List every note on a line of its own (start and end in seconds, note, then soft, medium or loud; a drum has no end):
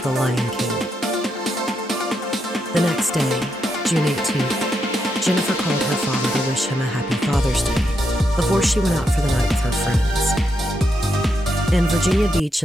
0.00 0.36 A#3 medium
0.00 0.36 D4 medium
0.00 0.29 F4 medium
0.00 0.36 G4 medium
0.00 0.29 A4 loud
0.05 0.08 G3 loud
0.05 closed hi-hat soft
0.16 0.33 A#1 medium
0.16 0.23 D4 loud
0.16 open hi-hat medium
0.26 0.34 G3 medium
0.26 closed hi-hat soft
0.37 3.82 A3 medium
0.37 0.40 A3 loud
0.37 3.82 C4 medium
0.37 7.29 F4 loud
0.37 0.64 A4 medium
0.37 0.64 C5 medium
0.37 kick loud
0.37 snare medium
0.37 closed hi-hat medium
0.37 tambourine soft
0.37 riser medium
0.48 0.55 F4 medium
0.48 closed hi-hat soft
0.59 0.77 F1 loud
0.59 0.66 A3 medium
0.59 snare medium
0.59 open hi-hat loud
0.59 tambourine medium
0.70 0.73 A3 medium
0.70 0.96 A4 medium
0.70 0.96 C5 medium
0.70 closed hi-hat soft
0.70 tambourine soft
0.81 0.88 F4 medium
0.81 kick loud
0.81 snare medium
0.81 closed hi-hat medium
0.81 tambourine soft
0.92 0.99 A3 medium
0.92 closed hi-hat soft
1.02 1.20 F1 medium
1.02 1.05 A3 loud
1.02 1.22 F4 medium
1.02 1.22 D5 medium
1.02 snare medium
1.02 open hi-hat medium
1.02 tambourine medium
1.13 1.21 F4 medium
1.13 closed hi-hat soft
1.13 tambourine soft
1.24 1.27 A3 loud
1.24 1.51 A4 medium
1.24 1.51 C5 medium
1.24 kick loud
1.24 snare medium
1.24 closed hi-hat medium
1.24 tambourine soft
1.35 1.42 F4 medium
1.46 1.64 F1 loud
1.46 1.53 A3 medium
1.46 snare medium
1.46 open hi-hat loud
1.46 tambourine medium
1.57 1.60 A3 medium
1.57 1.83 A4 medium
1.57 1.83 C5 medium
1.57 closed hi-hat soft
1.57 tambourine soft
1.68 1.75 F4 medium
1.68 kick loud
1.68 snare medium
1.68 closed hi-hat medium
1.68 tambourine soft
1.79 1.86 A3 medium
1.79 closed hi-hat soft
1.89 2.07 F1 medium
1.89 1.92 A3 medium
1.89 2.09 F4 medium
1.89 2.09 D5 medium
1.89 snare medium
1.89 open hi-hat loud
1.89 tambourine medium
2.00 2.08 F4 medium
2.00 closed hi-hat soft
2.00 tambourine soft
2.11 2.14 A3 loud
2.11 2.38 A4 medium
2.11 2.38 C5 medium
2.11 kick loud
2.11 snare medium
2.11 closed hi-hat medium
2.11 tambourine soft
2.22 2.29 F4 loud
2.22 closed hi-hat soft
2.33 2.51 F1 loud
2.33 2.40 A3 medium
2.33 kick medium
2.33 snare medium
2.33 open hi-hat loud
2.33 tambourine medium
2.44 2.47 A3 medium
2.44 2.70 A4 medium
2.44 2.70 C5 medium
2.44 closed hi-hat medium
2.44 tambourine soft
2.55 2.62 F4 loud
2.55 kick loud
2.55 snare medium
2.55 closed hi-hat medium
2.55 tambourine soft
2.66 2.73 A3 medium
2.66 closed hi-hat soft
2.76 2.94 F1 medium
2.76 2.79 A3 medium
2.76 2.96 F4 medium
2.76 2.96 D5 medium
2.76 snare medium
2.76 open hi-hat medium
2.76 tambourine medium
2.87 2.95 F4 loud
2.87 closed hi-hat medium
2.87 tambourine soft
2.98 3.01 A3 loud
2.98 3.24 A4 medium
2.98 3.24 C5 medium
2.98 kick loud
2.98 snare medium
2.98 closed hi-hat medium
2.98 tambourine soft
3.09 3.16 F4 loud
3.20 3.38 F1 loud
3.20 3.27 A3 medium
3.20 snare medium
3.20 open hi-hat loud
3.20 tambourine medium
3.31 3.34 A3 loud
3.31 3.57 A4 medium
3.31 3.57 C5 medium
3.31 closed hi-hat medium
3.31 tambourine soft
3.42 3.49 F4 medium
3.42 kick loud
3.42 snare medium
3.42 closed hi-hat medium
3.42 tambourine soft
3.53 3.60 A3 medium
3.53 closed hi-hat soft
3.63 3.81 F1 medium
3.63 3.66 A3 loud
3.63 3.83 F4 medium
3.63 3.83 D5 medium
3.63 snare medium
3.63 open hi-hat medium
3.63 tambourine medium
3.74 3.81 F4 loud
3.74 closed hi-hat soft
3.74 tambourine soft
3.85 7.29 G3 medium
3.85 3.88 A3 loud
3.85 7.29 D4 medium
3.85 7.29 A4 medium
3.85 4.11 A4 medium
3.85 7.30 A#4 medium
3.85 4.11 C5 loud
3.85 kick loud
3.85 snare medium
3.85 closed hi-hat medium
3.85 tambourine soft
3.96 4.03 F4 loud
3.96 snare medium
3.96 closed hi-hat soft
4.07 4.25 G1 loud
4.07 4.14 A3 medium
4.07 snare medium
4.07 open hi-hat loud
4.07 tambourine medium
4.18 4.21 A3 loud
4.18 4.27 A4 medium
4.18 4.27 C5 medium
4.18 snare medium
4.18 closed hi-hat medium
4.18 tambourine soft
4.29 4.31 A3 loud
4.29 4.55 A4 medium
4.29 4.55 C5 loud
4.29 kick loud
4.29 snare medium
4.29 closed hi-hat medium
4.29 tambourine soft
4.39 4.47 F4 loud
4.39 snare medium
4.39 closed hi-hat soft
4.50 4.68 G1 medium
4.50 4.58 A3 medium
4.50 snare medium
4.50 open hi-hat medium
4.50 tambourine medium
4.61 4.64 A3 loud
4.61 4.70 A4 medium
4.61 4.70 C5 medium
4.61 snare medium
4.61 closed hi-hat medium
4.61 tambourine soft
4.72 4.75 A3 loud
4.72 4.98 A4 medium
4.72 4.98 C5 loud
4.72 kick loud
4.72 snare loud
4.72 closed hi-hat medium
4.72 tambourine soft
4.83 4.90 F4 loud
4.83 snare medium
4.94 5.12 G1 loud
4.94 5.01 A3 medium
4.94 snare loud
4.94 open hi-hat loud
4.94 tambourine medium
5.05 5.08 A3 loud
5.05 5.14 A4 medium
5.05 5.14 C5 loud
5.05 snare medium
5.05 closed hi-hat medium
5.05 tambourine soft
5.15 5.18 A3 loud
5.15 5.42 A4 medium
5.15 5.42 C5 loud
5.15 kick loud
5.15 snare medium
5.15 closed hi-hat medium
5.15 tambourine soft
5.26 5.34 F4 loud
5.26 snare medium
5.26 closed hi-hat soft
5.37 5.55 G1 medium
5.37 5.44 A3 medium
5.37 snare loud
5.37 open hi-hat medium
5.37 tambourine medium
5.48 5.51 A3 loud
5.48 5.57 A4 medium
5.48 5.57 C5 medium
5.48 snare medium
5.48 closed hi-hat medium
5.48 tambourine soft
5.59 5.62 A3 loud
5.59 5.79 A4 medium
5.59 5.79 C5 loud
5.59 kick loud
5.59 snare loud
5.59 closed hi-hat medium
5.59 tambourine soft
5.70 5.77 F4 loud
5.70 snare medium
5.70 closed hi-hat soft
5.81 5.98 G1 loud
5.81 5.84 A3 loud
5.81 6.01 A4 medium
5.81 6.01 C5 loud
5.81 kick medium
5.81 snare loud
5.81 open hi-hat loud
5.81 tambourine medium
5.92 5.99 F4 loud
5.92 snare medium
5.92 closed hi-hat medium
5.92 tambourine soft
6.02 6.05 A3 loud
6.02 6.22 A4 medium
6.02 6.23 C5 loud
6.02 kick loud
6.02 snare medium
6.02 closed hi-hat medium
6.02 tambourine soft
6.13 6.21 F4 loud
6.13 snare medium
6.13 closed hi-hat soft
6.24 6.42 G1 medium
6.24 6.27 A3 loud
6.24 6.44 A4 medium
6.24 6.44 C5 loud
6.24 snare loud
6.24 open hi-hat medium
6.24 tambourine medium
6.35 6.42 F4 loud
6.35 snare medium
6.35 closed hi-hat medium
6.35 tambourine soft
7.11 snare medium
7.22 snare loud
7.33 9.05 A#3 medium
7.33 10.77 D4 medium
7.33 9.05 G4 medium
7.33 7.59 A#4 medium
7.33 7.59 D5 loud
7.33 kick loud
7.33 closed hi-hat medium
7.33 crash loud
7.33 tambourine soft
7.33 impact medium
7.44 closed hi-hat soft
7.44 tambourine soft
7.55 7.72 A#1 loud
7.55 open hi-hat loud
7.55 tambourine medium
7.66 7.92 A#4 medium
7.66 7.92 D5 medium
7.66 closed hi-hat medium
7.66 tambourine soft
7.76 kick loud
7.76 snare loud
7.76 closed hi-hat medium
7.76 tambourine soft
7.87 closed hi-hat soft
7.87 tambourine soft
7.98 8.16 A#1 medium
7.98 8.98 A#4 medium
7.98 8.98 D5 loud
7.98 open hi-hat medium
7.98 tambourine medium
8.09 closed hi-hat medium
8.09 tambourine soft
8.20 kick loud
8.20 closed hi-hat medium
8.20 tambourine soft
8.31 tambourine soft
8.42 8.59 A#1 loud
8.42 open hi-hat loud
8.42 tambourine medium
8.53 closed hi-hat medium
8.53 tambourine soft
8.63 kick loud
8.63 snare loud
8.63 closed hi-hat medium
8.63 tambourine soft
8.74 closed hi-hat soft
8.74 tambourine soft
8.85 9.03 A#1 medium
8.85 open hi-hat medium
8.85 tambourine medium
8.96 closed hi-hat medium
8.96 tambourine soft
9.07 10.79 G3 medium
9.07 12.40 F4 medium
9.07 10.79 A#4 loud
9.07 9.33 D5 medium
9.07 9.33 F5 loud
9.07 10.79 A5 medium
9.07 kick loud
9.07 closed hi-hat medium
9.07 tambourine soft
9.18 closed hi-hat soft
9.18 tambourine soft
9.29 9.46 G1 loud
9.29 kick medium
9.29 open hi-hat loud
9.29 tambourine medium
9.39 9.66 D5 medium
9.39 9.66 F5 medium
9.39 closed hi-hat medium
9.39 tambourine soft
9.50 kick loud
9.50 snare loud
9.50 closed hi-hat medium
9.50 tambourine soft
9.61 closed hi-hat soft
9.61 tambourine soft
9.72 9.90 G1 medium
9.72 10.72 A#4 medium
9.72 10.72 G5 loud
9.72 open hi-hat medium
9.72 tambourine medium
9.83 closed hi-hat medium
9.83 tambourine soft
9.94 kick loud
9.94 closed hi-hat medium
9.94 tambourine soft
10.05 tambourine soft
10.16 10.33 G1 loud
10.16 open hi-hat loud
10.16 tambourine medium
10.26 closed hi-hat medium
10.26 tambourine soft
10.37 kick loud
10.37 snare loud
10.37 closed hi-hat medium
10.37 tambourine soft
10.48 closed hi-hat soft
10.48 tambourine soft
10.59 10.77 G1 medium
10.59 open hi-hat loud
10.59 tambourine medium
10.70 closed hi-hat soft
10.70 tambourine soft
10.81 12.40 G3 medium
10.81 12.40 D#4 medium
10.81 11.07 G4 medium
10.81 11.07 D#5 loud
10.81 kick loud
10.81 closed hi-hat medium
10.81 tambourine soft
10.92 closed hi-hat soft
10.92 tambourine soft
11.03 11.20 G1 loud
11.03 open hi-hat loud
11.03 tambourine medium
11.13 11.40 G4 medium
11.13 11.40 D#5 medium
11.13 closed hi-hat medium
11.13 tambourine soft
11.24 kick loud
11.24 snare loud
11.24 closed hi-hat medium
11.24 tambourine soft
11.35 closed hi-hat soft
11.35 tambourine soft
11.46 11.64 G1 medium
11.46 12.40 D5 medium
11.46 12.40 F5 loud
11.46 open hi-hat loud
11.46 tambourine medium
11.57 closed hi-hat medium
11.57 tambourine soft
11.68 kick loud
11.68 closed hi-hat medium
11.68 tambourine soft
11.79 tambourine soft
11.89 12.07 G1 loud
11.89 open hi-hat loud
11.89 tambourine medium
12.00 closed hi-hat medium
12.00 tambourine soft
12.11 kick loud
12.11 snare loud
12.11 closed hi-hat medium
12.11 tambourine soft
12.22 closed hi-hat soft
12.22 tambourine soft
12.33 12.40 G1 medium
12.33 open hi-hat loud
12.33 tambourine medium